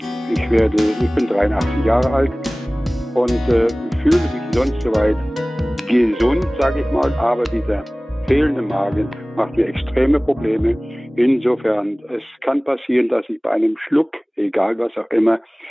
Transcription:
Already playing: E3 B3 C#4 F#4 G4 C#5
0.36 C#2, kick, closed hi-hat
0.59 kick
0.78 D#2 B3 C#4 G4, snare, closed hi-hat
1.00 D#2, kick
1.19 closed hi-hat
1.42 C2
1.57 C#3 B3
1.61 C#2 C#3 D#4 E4, kick, closed hi-hat
1.67 C#5
2.03 kick, closed hi-hat
2.44 G#1 E3, snare, closed hi-hat
2.67 G#1
2.86 kick, open hi-hat
3.28 B1 E3 B3 D#4, closed hi-hat
3.51 kick
3.69 C#2, closed hi-hat
3.92 C#2, kick
4.11 D#2 E3 B3 D#4 G#4, snare, closed hi-hat
4.53 A#1, kick, closed hi-hat, open hi-hat
4.67 closed hi-hat
4.81 closed hi-hat
4.94 B1 D#3 A#3 C#4 A#4, kick, closed hi-hat
5.36 D#3 B4, closed hi-hat
5.59 C#2, kick
5.78 A#3, finger snap, closed hi-hat
6.01 A#1
6.13 C5
6.20 A#1 C#5, closed hi-hat
6.42 kick
6.61 B1 D#5, closed hi-hat
7.03 C#2 D#3, closed hi-hat
7.45 B1, finger snap, closed hi-hat
7.86 closed hi-hat
8.09 A#1
8.28 B1 B2, kick
8.70 B2 D#3 A#3 C#4
8.92 B2, kick
9.11 A#3, finger snap
9.53 B1
9.75 B1, kick
10.36 C#2 D#3 A#3 C#4
10.59 C#2, kick

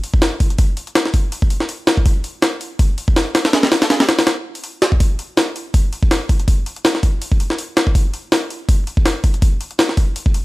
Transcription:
0.04 open hi-hat
0.14 kick
0.22 snare, open hi-hat
0.40 kick, open hi-hat
0.50 closed hi-hat
0.58 kick, open hi-hat
0.77 open hi-hat
0.87 closed hi-hat
0.95 snare, open hi-hat
1.06 snare
1.14 kick, open hi-hat
1.32 open hi-hat
1.42 kick
1.50 open hi-hat
1.60 snare
1.69 open hi-hat
1.87 snare, open hi-hat
1.97 kick
2.06 kick, open hi-hat
2.24 open hi-hat
2.42 snare, open hi-hat
2.61 open hi-hat
2.79 kick, open hi-hat
2.98 open hi-hat
3.08 kick
3.16 snare, open hi-hat
3.35 snare, open hi-hat
3.45 snare, open hi-hat
3.53 snare, open hi-hat
3.63 snare, open hi-hat
3.72 snare, open hi-hat
3.82 snare, open hi-hat
3.90 snare, open hi-hat
4.00 snare, open hi-hat
4.09 snare, open hi-hat
4.19 snare, open hi-hat
4.27 snare, open hi-hat
4.55 open hi-hat
4.64 open hi-hat
4.82 snare, open hi-hat
4.92 kick
5.00 kick, open hi-hat
5.19 open hi-hat
5.37 snare, open hi-hat
5.56 open hi-hat
5.74 kick, open hi-hat
5.93 open hi-hat
6.03 kick
6.11 snare, open hi-hat
6.29 kick, open hi-hat
6.40 closed hi-hat
6.48 kick, open hi-hat
6.66 open hi-hat
6.76 closed hi-hat
6.85 snare, open hi-hat
6.95 snare
7.03 kick, open hi-hat
7.22 open hi-hat
7.32 kick
7.40 open hi-hat
7.50 snare
7.58 open hi-hat
7.77 snare, open hi-hat
7.87 kick
7.95 kick, open hi-hat
8.14 open hi-hat
8.32 snare, open hi-hat
8.50 open hi-hat
8.69 kick, open hi-hat
8.87 open hi-hat
8.97 kick
9.06 snare, open hi-hat
9.24 kick, open hi-hat
9.34 closed hi-hat
9.42 kick, open hi-hat
9.61 open hi-hat
9.71 closed hi-hat
9.79 snare, open hi-hat
9.89 snare
9.97 kick, open hi-hat
10.16 open hi-hat
10.26 kick
10.34 open hi-hat

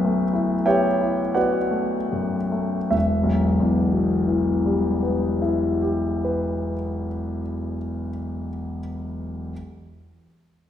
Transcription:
Already playing: B1 F#2 A3 B3 B4 E5 G5 B5
0.05 A3
0.33 E4
0.66 B3 G4 C#5 E5 G5
1.01 E4
1.35 B3 F#4 B4 D5 F#5
1.71 A3
2.12 F#2
2.52 A3
2.91 E1 E5
3.23 B1
3.60 E2
3.93 B2
4.27 E3
4.66 G3
5.03 B3
5.42 E4
5.82 G4
6.24 B4

